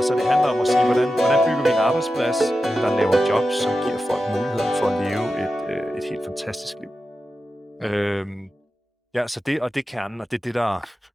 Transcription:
0.00 0.18 B3 soft
0.00 0.18 D4 soft
0.00 0.18 F#4 soft
0.00 0.13 G4 medium
0.00 0.15 B4 medium
0.18 0.42 F#3 medium
0.18 0.43 B3 medium
0.18 0.42 D4 medium
0.18 0.41 F#4 medium
0.43 0.67 B3 soft
0.43 0.67 D4 medium
0.43 0.67 F#4 medium
0.67 0.92 B2 medium
0.67 0.92 F#3 medium
0.67 0.92 B3 medium
0.67 0.92 D4 medium
0.67 0.92 F#4 medium
0.93 1.17 B3 soft
0.93 1.18 D4 medium
0.93 1.17 F#4 medium
1.17 1.41 A2 medium
1.17 1.41 E3 medium
1.17 1.42 B3 medium
1.17 1.42 C#4 medium
1.17 1.41 E4 medium
1.43 1.65 B3 soft
1.43 1.65 C#4 soft
1.43 1.65 E4 medium
1.65 1.90 A2 medium
1.65 1.90 E3 medium
1.65 1.90 B3 medium
1.65 1.90 C#4 medium
1.65 1.88 E4 medium
1.65 2.36 B4 loud
1.89 2.14 B3 soft
1.89 2.15 C#4 soft
1.89 2.14 E4 soft
2.14 2.39 E3 medium
2.14 2.39 B3 medium
2.14 2.39 C#4 medium
2.14 2.38 E4 medium
2.39 2.63 B3 soft
2.39 2.63 C#4 soft
2.39 2.64 E4 medium
2.39 2.63 A4 medium
2.63 2.88 A2 medium
2.63 2.88 E3 medium
2.63 2.87 B3 medium
2.63 2.86 C#4 medium
2.63 2.85 E4 medium
2.63 2.75 F#4 medium
2.76 3.00 F#4 medium
2.86 3.11 B3 soft
2.86 3.12 C#4 soft
2.86 3.12 E4 soft
3.01 3.12 A4 medium
3.12 3.36 G2 medium
3.12 3.37 D3 medium
3.12 3.36 G3 medium
3.12 3.35 B3 medium
3.12 3.35 D4 medium
3.12 4.07 G4 medium
3.12 3.34 G4 medium
3.12 4.08 B4 medium
3.35 3.59 G3 soft
3.35 3.59 B3 soft
3.35 3.59 D4 soft
3.35 3.59 G4 soft
3.59 3.85 G2 medium
3.59 3.85 D3 medium
3.59 3.85 G3 medium
3.59 3.85 B3 medium
3.59 3.84 D4 medium
3.59 3.84 G4 medium
3.85 4.08 G3 soft
3.85 4.08 B3 soft
3.85 4.09 D4 soft
3.85 4.09 G4 soft
4.09 4.34 G3 medium
4.09 4.33 B3 medium
4.09 4.33 D4 medium
4.09 4.32 G4 medium
4.33 4.57 G3 soft
4.33 4.57 B3 soft
4.33 4.58 D4 soft
4.33 4.58 G4 medium
4.58 4.83 G2 medium
4.58 4.83 D3 medium
4.58 4.84 G3 medium
4.58 4.83 B3 medium
4.58 4.83 D4 medium
4.58 4.81 G4 medium
4.83 5.04 G3 soft
4.83 5.09 B3 soft
4.83 5.09 D4 soft
4.83 5.08 G4 medium
5.05 8.55 D3 medium
5.09 8.59 A3 medium
5.09 8.63 D4 medium
5.16 8.66 F#4 medium

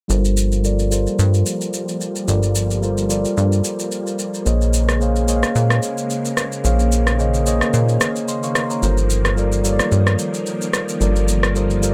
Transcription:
0.08 1.08 G1 loud
0.08 4.42 F3 medium
0.08 0.54 G3 medium
0.08 4.42 G3 medium
0.08 11.93 A#3 medium
0.08 0.54 F4 medium
0.08 0.55 A4 medium
0.08 0.55 A#4 medium
0.08 0.55 C5 medium
0.08 shaker medium
0.25 shaker medium
0.37 shaker loud
0.52 shaker soft
0.63 0.86 G3 medium
0.63 0.86 F4 medium
0.63 0.87 A4 medium
0.63 0.87 A#4 medium
0.63 0.88 D5 medium
0.63 shaker medium
0.79 shaker soft
0.90 1.79 G3 medium
0.90 1.79 F4 medium
0.90 1.80 A4 medium
0.90 1.80 A#4 medium
0.90 1.80 C5 medium
0.90 shaker loud
1.07 shaker medium
1.19 1.43 G2 loud
1.19 shaker medium
1.34 shaker soft
1.46 shaker medium
1.61 shaker medium
1.73 shaker medium
1.89 shaker medium
2.01 shaker medium
2.16 shaker medium
2.27 3.26 G1 loud
2.27 2.72 G3 medium
2.27 2.73 F4 medium
2.27 2.73 A4 medium
2.27 2.73 A#4 medium
2.27 2.74 D5 medium
2.27 shaker medium
2.43 shaker medium
2.55 shaker loud
2.71 shaker medium
2.81 3.04 G3 medium
2.81 3.05 F4 medium
2.81 3.05 A4 medium
2.81 3.05 A#4 medium
2.81 3.06 C5 medium
2.81 shaker medium
2.98 shaker soft
3.08 3.97 G3 medium
3.08 3.97 F4 medium
3.08 3.98 A4 medium
3.08 3.98 A#4 medium
3.08 3.99 D5 medium
3.08 shaker medium
3.25 shaker medium
3.37 3.62 G2 loud
3.37 shaker medium
3.52 shaker soft
3.64 shaker medium
3.79 shaker medium
3.92 shaker medium
4.07 shaker medium
4.19 shaker medium
4.34 shaker medium
4.45 5.44 A#1 loud
4.45 8.79 C#3 medium
4.45 6.62 G#3 medium
4.45 4.90 A#3 medium
4.45 4.91 G#4 medium
4.45 4.91 C5 medium
4.45 4.91 C#5 medium
4.45 4.92 D#5 medium
4.45 shaker medium
4.61 shaker medium
4.74 shaker loud
4.89 cross-stick medium
4.89 shaker soft
5.00 5.23 A#3 medium
5.00 5.23 G#4 medium
5.00 5.23 C5 medium
5.00 5.24 C#5 medium
5.00 5.24 F5 medium
5.00 shaker medium
5.16 shaker soft
5.27 6.15 A#3 medium
5.27 6.16 G#4 medium
5.27 6.16 C5 medium
5.27 6.16 C#5 medium
5.27 5.36 D#5 medium
5.27 shaker loud
5.36 6.20 F5 medium
5.43 cross-stick medium
5.43 shaker medium
5.56 5.80 A#2 loud
5.56 shaker medium
5.70 cross-stick medium
5.70 shaker soft
5.83 shaker medium
5.98 shaker medium
6.10 shaker medium
6.25 shaker medium
6.37 cross-stick medium
6.37 shaker medium
6.52 shaker medium
6.63 7.62 A#1 loud
6.63 11.93 D#3 medium
6.63 7.09 A#3 medium
6.63 7.09 G#4 medium
6.63 7.09 C5 medium
6.63 7.10 C#5 medium
6.63 7.10 F5 medium
6.63 shaker medium
6.79 shaker medium
6.92 shaker loud
7.07 cross-stick medium
7.07 shaker medium
7.18 7.41 A#3 medium
7.18 7.41 G#4 medium
7.18 7.41 C5 medium
7.18 7.42 C#5 medium
7.18 7.42 D#5 medium
7.18 shaker medium
7.34 shaker soft
7.45 8.33 A#3 medium
7.45 8.34 G#4 medium
7.45 8.28 C5 medium
7.45 8.29 C#5 medium
7.45 8.28 D#5 loud
7.45 shaker medium
7.61 cross-stick medium
7.61 shaker medium
7.74 7.98 A#2 loud
7.74 shaker medium
7.89 shaker soft
8.01 cross-stick loud
8.01 shaker medium
8.16 shaker medium
8.28 8.43 D#5 medium
8.28 8.42 C6 medium
8.28 shaker medium
8.43 8.55 F5 medium
8.43 8.55 C#6 medium
8.43 shaker medium
8.55 8.70 D#5 medium
8.55 8.70 C6 medium
8.55 cross-stick medium
8.55 shaker medium
8.70 8.97 C#5 medium
8.70 8.96 A#5 medium
8.70 shaker medium
8.81 9.80 G1 loud
8.81 11.93 F3 medium
8.81 9.27 G3 medium
8.81 9.27 F4 medium
8.81 9.28 A4 medium
8.81 9.28 A#4 medium
8.81 9.28 C5 medium
8.81 shaker medium
8.98 shaker medium
9.10 shaker loud
9.25 cross-stick medium
9.25 shaker soft
9.36 9.59 G3 medium
9.36 9.59 F4 medium
9.36 9.60 A4 medium
9.36 9.60 A#4 medium
9.36 9.60 D5 medium
9.36 shaker medium
9.52 shaker medium
9.63 10.52 G3 medium
9.63 10.52 F4 medium
9.63 10.52 A4 medium
9.63 10.53 A#4 medium
9.63 9.72 C#5 medium
9.63 shaker loud
9.73 10.56 D5 medium
9.79 cross-stick medium
9.79 shaker medium
9.92 10.16 G2 loud
9.92 shaker medium
10.07 cross-stick medium
10.07 shaker soft
10.19 shaker medium
10.34 shaker medium
10.46 shaker medium
10.61 shaker medium
10.73 cross-stick medium
10.73 shaker medium
10.89 shaker medium
11.00 11.93 G1 loud
11.00 11.45 G3 medium
11.00 11.45 F4 medium
11.00 11.46 A4 medium
11.00 11.46 A#4 medium
11.00 11.46 D5 medium
11.00 shaker medium
11.16 shaker medium
11.28 shaker loud
11.43 cross-stick medium
11.43 shaker soft
11.54 11.77 G3 medium
11.54 11.77 F4 medium
11.54 11.78 A4 medium
11.54 11.78 A#4 medium
11.54 11.79 C5 medium
11.54 shaker medium
11.70 shaker soft
11.81 11.93 G3 medium
11.81 11.93 F4 medium
11.81 11.93 A4 medium
11.81 11.93 A#4 medium
11.81 11.91 C5 medium
11.81 shaker loud

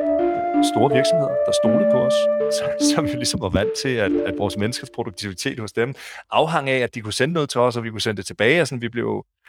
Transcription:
0.01 0.20 E5 medium
0.18 0.38 F4 medium
0.18 0.92 F5 medium
0.54 0.74 D4 medium
0.90 1.30 A4 medium
0.90 1.26 E5 medium
1.26 3.17 D5 medium
1.63 2.06 A3 medium
2.40 2.62 A4 medium
2.80 3.26 D4 medium
3.62 3.87 A4 medium
4.06 8.62 D4 soft
4.10 8.64 F4 soft
4.14 8.66 A4 soft
4.18 8.68 D5 soft

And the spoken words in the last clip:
øh, store virksomheder, der stolede på os som jo ligesom var vant til, at, at vores menneskers produktivitet hos dem afhang af, at de kunne sende noget til os, og vi kunne sende det tilbage. Og sådan, vi, blev,